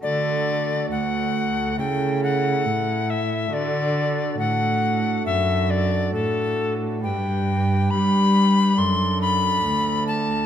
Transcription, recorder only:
X:1
M:4/4
L:1/8
Q:1/4=69
K:D
V:1 name="Recorder"
d2 f2 g f2 e | d2 f2 e d A z | g2 b2 =c' b2 a |]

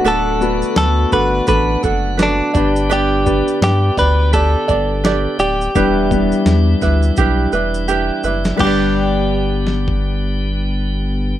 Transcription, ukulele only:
X:1
M:4/4
L:1/8
Q:"Swing 16ths" 1/4=84
K:G
V:1 name="Ukulele"
[DFAB]3 [DFA] [DFAB] [DFA] [DFAB] [DGd] | [DGBd]3 [DGd] [DGBd] [DGd] [DGBd] [DGd] | [DEGB]3 [DEB] [DEGB] [DEB] [DEGB] [DEB] | [DGBd]8 |]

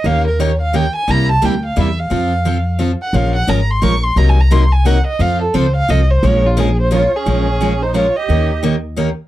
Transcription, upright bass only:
X:1
M:3/4
L:1/8
Q:"Swing" 1/4=175
K:Bbm
V:1 name="Upright bass" clef=bass
E,,6 | C,,2 =D,,2 =E,,2 | F,,6 | B,,,2 A,,,2 B,,,2 |
C,,6 | F,,2 D,,2 C,,2 | B,,,6 | B,,,6 |
E,,6 |]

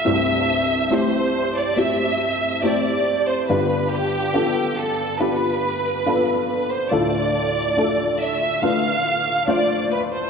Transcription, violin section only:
X:1
M:4/4
L:1/16
Q:1/4=70
K:Ddor
V:1 name="Violin section"
e4 c3 d e4 d3 c | B2 G4 A2 B6 B c | d6 e2 f4 d2 B c |]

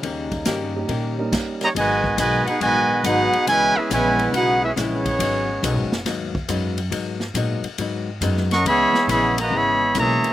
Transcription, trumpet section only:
X:1
M:4/4
L:1/8
Q:"Swing" 1/4=139
K:G#m
V:1 name="Trumpet section"
z6 z [=Gcda] | [FBdg]2 [FBdg] [DGBf] [FBdg]2 [DGBf]2 | [EBcg] [CGBe] [EBcg]2 [DGBf] [CGBe] [B,EGc]2- | [B,EGc]4 z4 |
z6 z [Adfc'] | [Gceb]2 [Gceb] [FBda] [Gceb]2 [Gcea]2 |]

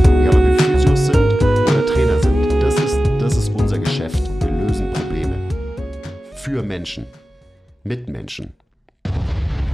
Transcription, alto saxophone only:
X:1
M:4/4
L:1/8
Q:"Swing 16ths" 1/4=110
K:C#mix
V:1 name="Alto saxophone"
F4 A B A2 | G6 z F- | F4 A c2 d | c6 z2 |]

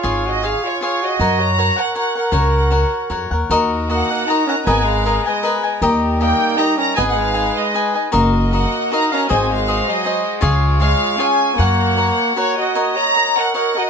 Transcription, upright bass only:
X:1
M:3/4
L:1/8
Q:1/4=156
K:F#
V:1 name="Upright bass" clef=bass
G,,,4 z2 | F,,4 z2 | C,,4 E,, D,, | D,,4 z2 |
G,,,4 z2 | D,,4 z2 | G,,,4 z2 | F,,,4 z2 |
G,,,4 z2 | C,,4 z2 | F,,4 z2 | z6 |]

